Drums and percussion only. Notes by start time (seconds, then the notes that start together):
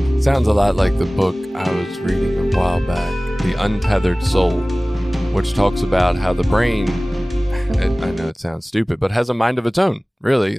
0.35 ride
0.78 kick, ride
1.03 snare
1.21 ride
1.65 snare, ride
2.08 ride
2.52 kick, ride
2.76 kick
2.95 open hi-hat
3.39 snare, ride
3.82 ride
4.26 kick, ride
4.50 ride
4.70 ride
4.95 snare
5.13 snare, ride
5.37 ride
5.57 ride
5.80 ride
6.00 kick, ride
6.43 kick, ride
6.87 snare, ride
7.12 snare
7.30 ride
7.74 kick, ride
7.99 snare
8.17 ride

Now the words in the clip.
Sounds a lot like the book I was reading a while back, The Untethered Soul, which talks about how the brain, I know it sounds stupid, but has a mind of its own, really.